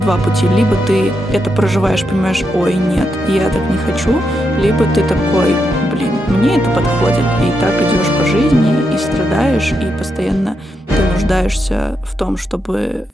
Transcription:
Already playing: G#1 G#2 D#3 B3 B4 D#5
0.17 B4, concert bass drum, snare
0.45 snare
0.59 snare
0.73 D5, concert bass drum, snare
0.91 D#5
1.08 D5
1.27 D#5, concert bass drum, snare
1.57 D3 A#3 A#4
1.72 snare
1.84 D#2 D#3 G3 A#3 C4 A#4 C5 G5, concert bass drum, snare, crash
2.28 snare
2.41 F3 D4 D5, concert bass drum, snare
2.59 G3 D#4 D#5
2.77 F3 D4 D5
2.83 snare
2.94 G3 A#3 D#4 D#5, concert bass drum, snare
3.24 snare
3.38 snare
3.50 D#3 G3 A#3 A#4, concert bass drum, snare
3.68 G3 D#4 D#5
3.87 F3 D4 D5
3.93 snare
4.05 D#3 C4 C5, concert bass drum, snare
4.20 snare
4.34 snare
4.59 D#3 A#3 A#4, concert bass drum, snare
4.63 G3 A#4
4.88 snare
5.02 snare
5.14 F3 D4 D5, concert bass drum, snare
5.19 D5
5.70 D#3 C4 C5, concert bass drum, snare
5.75 C5
5.99 C3 G#3 G#4
6.03 G#4
6.13 snare
6.27 A#1 A#2 D3 F3 A#3 A#4 F5, concert bass drum, snare
6.69 snare
6.80 D#3 C4 C5, concert bass drum, snare
7.00 F3 D4 D5
7.17 D#3 C4 C5
7.24 snare
7.37 F3 A#3 D4 D5, concert bass drum, snare
7.66 snare
7.80 snare
7.95 D2 D3, concert bass drum, snare
8.37 snare
8.52 D#2 D#3 G3 A#3 D#4 D#5 G5, concert bass drum, snare
9.12 concert bass drum, snare
9.71 concert bass drum, snare
10.31 concert bass drum, snare
10.90 D#2 D#3 G3 A#3 D#4 A#4 D#5 G5, concert bass drum, snare, crash

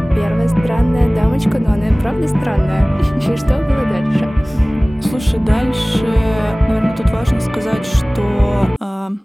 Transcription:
Already playing: G3 B3 E4 F#4
0.10 A1 A2 E3 A3 C#5, kick, open hi-hat
0.33 A2 E3, open hi-hat
0.51 A2 E3 B4
0.56 A3 C#4, snare, open hi-hat
0.76 A1 A2 E3 A4, kick, open hi-hat
1.00 A1 A2 E3 A3, kick, open hi-hat
1.23 A1 A2 E3 A4, kick, open hi-hat
1.45 A2 E3 C#4, snare, open hi-hat
1.68 A1 A2 E3 A3, kick, open hi-hat
1.89 G1 G2 D3 G3 B3, kick, open hi-hat
2.11 G2 D3 A4, open hi-hat
2.34 G2 D3 G3 D4 B4, snare, open hi-hat
2.56 D2 G2 D3 B3 E5, kick, open hi-hat
2.78 G1 G2 D3 G3 B3 D5, kick, open hi-hat
3.01 D2 G2 D3 G4, kick, open hi-hat
3.24 G2 D3 D4 E5, snare, open hi-hat
3.47 A1 G2 D3 B3 D5, kick, open hi-hat
3.69 D2 D3 A3 D4, kick, open hi-hat
3.92 D3 A3, open hi-hat
4.14 D3 A3 D4, snare, open hi-hat
4.36 D2 D3 A3, kick, open hi-hat
4.58 D2 D3 A3 D4, kick, open hi-hat
4.80 D2 D3 A3 F#4, kick, open hi-hat
5.03 D3 A3 D4, snare, open hi-hat
5.26 E2 D3 A3, kick, open hi-hat
5.48 A1 A2 E3 A3 C#4 E4 A4 B4, kick, crash
5.69 A2 E3 A3 C#4 E4, open hi-hat
5.74 A4
5.93 A2 E3 A3 C#4 E4 A4, snare, open hi-hat
6.15 A1 A2 E3 A3 C#4 E4 A4, kick, open hi-hat
6.38 A2 E3 A3 C#4 E4 A4 E5, open hi-hat
6.60 A1 A2 E3 A3 C#4 E4 A4, kick, open hi-hat
6.82 A2 E3 A3 C#4 E4 A4, snare, open hi-hat
7.05 A#1 A2 E3 A3 C#4 E4 A4, kick, open hi-hat
7.27 B1 B2 F#3 B3 D4 F#4 A4 D5, kick, open hi-hat
7.49 B2 F#3 B3 D4 F#4 A4 D5, open hi-hat
7.71 B2 F#3 B3 D4 F#4 A4, snare, open hi-hat
7.93 B1 B2 F#3 B3 D4 F#4 A4 C#5, kick, open hi-hat
8.14 B2 F#3 B3 D4 F#4 B4, open hi-hat
8.18 A4
8.37 B1 B2 F#3 B3 D4 F#4 A4, kick, open hi-hat
8.61 B2 F#3 B3 D4 F#4 A4, snare, open hi-hat

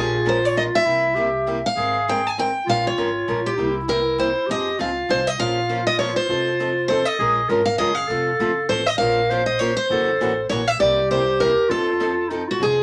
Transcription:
Already playing: A#1 F3 G#3 C#4 F4 A#4
0.00 G#4
0.25 F3 G#3 C#4 F4 A#4 C5
0.45 C#5
0.56 F3 G#3 C#4 F4 A#4 D#5
0.75 E5
0.85 C2 C3 G3 A#3 E4 G4
1.15 C3 G3 A#3 E4 G4
1.47 C3 G3 A#3 E4 G4
1.66 F5
1.76 G#1 G#3 C4 D#4 G#4 A#4
2.08 G#3 C4 D#4 A#4 G5
2.27 G#5
2.38 G#3 C4 D#4 A#4 G5
2.66 A#1 F3 G#3 C#4 F4 A#4 F5
2.87 C#5
2.98 G#1 F3 G#3 C#4 F4 A#4
3.28 A#1 F3 G#3 C#4 F4 A#4
3.46 G4
3.57 C2 C3 G3 A#3 E4 G4
3.88 C3 G3 A#3 E4 G4 A#4
4.18 C3 G3 A#3 E4 G4 C5
4.47 F2 F3 C4 D#4 G4 G#4 D#5
4.79 C#2 F3 C4 D#4 F4 G#4 F5
5.09 C2 F3 C4 D#4 G#4 C5
5.27 D#5
5.39 A#1 F3 A#3 C#4 F4 C5 F5
5.69 F3 A#3 C#4 F4 C5
5.87 D#5
5.99 F3 A#3 C#4 F4 C5 C#5
6.16 C5
6.29 F1 F3 C4 D#4 F4 A4
6.60 F3 C4 D#4 A4
6.88 F3 C4 D#4 A4 C5
7.05 D#5
7.19 A#1 F3 G#3 C#4 F4 G#4 A#4
7.49 G#1 F3 G#3 C#4 F4 A#4
7.65 F5
7.78 F#1 F3 G#3 C#4 F4 G#4 A#4 D#5
7.95 F5
8.08 F1 F3 A3 C4 F4 A4
8.39 F#1 F3 A3 C4 F4 A4
8.69 A1 F3 A3 C4 F4 A4 C5
8.86 D#5
8.98 A#1 F3 A#3 C#4 F4 A#4 C5 F5
9.30 F3 A#3 C#4 F4 C5
9.46 D#5
9.59 F3 A#3 C#4 F4 C5 C#5
9.77 C5
9.90 F#1 C#3 E3 A#3 C#4 F#4 A4
10.20 A1 C#3 E3 A#3 C#4 F#4
10.49 A#1 C#3 E3 A#3 C#4 F#4 C#5
10.68 E5
10.80 C2 C3 G3 A#3 E4 G4 D5
11.11 C3 G3 A#3 E4 G4 C5
11.40 C3 G3 A#3 E4 G4 A#4
11.69 F2 F3 C4 D#4 F4 A4
12.00 F3 C4 D#4 A4
12.29 F3 C4 D#4 A4
12.48 F4 F#4
12.60 F1 F3 C4 D#4 G#4

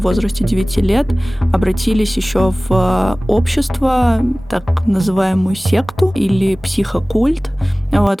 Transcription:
Already playing: E1
0.11 E2
0.44 A#2
0.76 E2
1.09 E2
1.41 E2
1.74 E2
2.39 E2
2.72 A#2
3.04 E2
3.37 E2
3.69 E2
4.02 E2
4.68 E2
5.00 E3
5.33 F#1 F#2
5.65 F#2
5.98 F#2
6.31 B2
6.63 F#2
6.96 F#2
7.61 F#2
7.94 F#2

